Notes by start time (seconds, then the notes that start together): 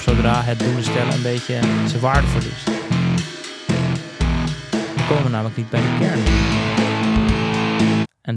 0.08 A2 E3 A3, kick, ride
0.34 ride
0.60 snare, ride
0.86 A2 E3 A3, ride
1.11 ride
1.37 ride
1.62 A2 E3 A3, snare, ride
1.89 ride
2.14 F2 C3 F3, kick, ride
2.41 ride
2.67 snare, ride
2.91 F2 C3 F3, ride
3.18 ride
3.44 ride
3.69 F2 C3 F3, snare, ride
3.95 ride
4.21 E2 B2 E3, kick, ride
4.47 ride
4.72 snare, ride
4.97 E2 B2 E3, ride
5.76 E2 B2 E3, snare
6.01 snare
6.14 snare
6.26 A2 E3 A3, kick, crash
6.51 E3 A3, crash
6.77 A2 E3 A3, snare, crash
7.02 E3 A3, crash
7.16 kick
7.28 kick, crash
7.54 crash
7.79 A2 E3 A3, snare, crash